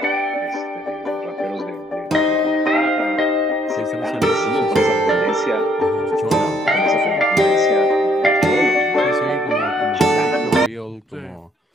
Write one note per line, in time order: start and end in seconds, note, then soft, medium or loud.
0.01 0.35 D4 medium
0.01 0.34 G4 medium
0.01 0.35 B4 medium
0.01 0.33 D5 medium
0.01 1.57 D5 medium
0.01 1.57 G5 medium
0.34 0.53 D4 soft
0.34 0.54 G4 soft
0.34 0.54 D5 soft
0.53 0.87 D4 medium
0.53 0.86 G4 medium
0.53 0.87 B4 medium
0.53 0.85 D5 medium
0.86 1.05 D4 soft
0.86 1.05 G4 medium
0.86 1.06 D5 medium
1.05 1.39 D4 medium
1.05 1.38 G4 medium
1.05 1.39 B4 medium
1.05 1.37 D5 medium
1.38 1.59 D4 medium
1.38 1.59 G4 soft
1.38 1.59 D5 medium
1.59 1.91 D4 medium
1.59 1.91 G4 medium
1.59 1.92 B4 medium
1.59 1.90 D5 medium
1.91 2.11 D4 soft
1.91 2.11 G4 soft
1.91 2.12 D5 medium
2.11 4.28 D#4 medium
2.11 2.45 D#4 medium
2.11 2.44 G4 medium
2.11 2.44 C5 medium
2.11 2.43 D#5 medium
2.15 2.63 C5 medium
2.15 2.67 D#5 medium
2.44 2.64 D#4 soft
2.44 2.65 G4 soft
2.44 2.65 D#5 soft
2.65 2.98 D#4 medium
2.65 2.97 G4 medium
2.65 2.98 C5 medium
2.65 3.15 C5 medium
2.65 2.96 D#5 medium
2.65 3.20 F5 loud
2.97 3.17 D#4 soft
2.97 3.17 G4 soft
2.97 3.17 D#5 medium
3.17 3.50 D#4 medium
3.17 3.49 G4 medium
3.17 3.50 C5 medium
3.17 4.20 C5 medium
3.17 4.26 D#5 medium
3.17 3.48 D#5 medium
3.50 3.69 D#4 soft
3.50 3.69 G4 soft
3.50 3.69 D#5 medium
3.69 4.02 D#4 medium
3.69 4.02 G4 medium
3.69 4.02 C5 medium
3.69 4.01 D#5 medium
4.02 4.22 D#4 soft
4.02 4.22 G4 soft
4.02 4.22 D#5 medium
4.22 4.55 D4 medium
4.22 4.75 G4 medium
4.22 4.54 G4 medium
4.22 4.72 G4 medium
4.22 4.54 A4 medium
4.22 4.55 A#4 medium
4.22 4.77 A#4 medium
4.55 4.74 D4 soft
4.55 4.74 G4 soft
4.55 4.75 A4 soft
4.75 5.07 D4 medium
4.75 5.06 G4 medium
4.75 6.30 A4 medium
4.75 5.05 A4 medium
4.75 5.07 A4 medium
4.75 5.07 A#4 medium
4.75 5.09 C5 medium
5.06 5.26 D4 soft
5.06 5.26 G4 soft
5.06 5.27 A4 medium
5.06 5.29 D5 medium
5.10 5.28 A#4 medium
5.26 5.60 D4 medium
5.26 5.59 G4 medium
5.26 5.58 A4 medium
5.26 5.60 A#4 medium
5.26 6.09 A#4 medium
5.30 6.10 G4 medium
5.59 5.80 D4 soft
5.59 5.79 G4 soft
5.59 5.79 A4 medium
5.80 6.12 D4 medium
5.80 6.11 G4 medium
5.80 6.10 A4 medium
5.80 6.12 A#4 medium
6.12 6.31 D4 soft
6.12 6.31 G4 medium
6.12 6.32 A4 medium
6.31 6.65 D#4 medium
6.31 6.64 G4 medium
6.31 7.36 A4 medium
6.31 6.64 C5 medium
6.31 6.63 D5 medium
6.65 6.84 D#4 soft
6.65 6.85 G4 soft
6.65 6.85 D5 medium
6.65 7.10 G5 loud
6.69 7.16 D#5 medium
6.85 7.18 D#4 medium
6.85 7.17 G4 medium
6.85 7.17 C5 medium
6.85 7.16 D5 medium
7.10 7.20 F5 loud
7.17 7.36 D#4 soft
7.17 7.37 G4 medium
7.17 7.37 D5 medium
7.17 7.38 F5 medium
7.21 7.38 D5 medium
7.37 7.70 D#4 medium
7.37 8.42 G4 medium
7.37 7.70 G4 medium
7.37 7.70 C5 medium
7.37 8.20 C5 medium
7.37 7.69 D5 medium
7.37 8.25 D#5 medium
7.70 7.89 D#4 soft
7.70 7.89 G4 soft
7.70 7.90 D5 medium
7.89 8.23 D#4 medium
7.89 8.22 G4 medium
7.89 8.22 C5 medium
7.89 8.21 D5 medium
8.22 8.42 D#4 soft
8.22 8.42 G4 soft
8.22 8.41 D5 soft
8.22 8.43 D5 medium
8.22 8.44 F5 medium
8.42 8.75 D4 medium
8.42 8.74 F#4 medium
8.42 10.00 F#4 medium
8.42 8.75 A4 medium
8.42 8.73 D5 medium
8.42 8.93 D5 medium
8.42 8.93 F#5 medium
8.74 8.93 D4 soft
8.74 8.94 F#4 medium
8.74 8.95 D5 soft
8.94 9.28 D4 medium
8.94 9.27 F#4 medium
8.94 9.27 A4 medium
8.94 9.26 D5 medium
8.98 9.46 A4 medium
8.98 9.50 D5 medium
9.28 9.47 D4 soft
9.28 9.48 F#4 medium
9.28 9.48 D5 medium
9.48 9.80 D4 medium
9.48 9.80 F#4 medium
9.48 9.80 A4 medium
9.48 9.78 D5 medium
9.48 10.30 D5 medium
9.48 10.30 F#5 medium
9.80 9.99 D4 soft
9.80 9.99 F#4 soft
9.80 10.00 D5 soft
9.99 10.33 D4 medium
9.99 10.32 F#4 medium
9.99 10.32 A4 medium
9.99 10.49 A4 loud
9.99 10.31 D5 medium
10.32 10.53 D4 soft
10.32 10.53 F#4 medium
10.32 10.52 D5 medium
10.52 10.66 C4 medium
10.52 10.66 F4 medium
10.52 10.66 A#4 medium
10.52 10.66 C5 medium
10.52 10.66 D#5 medium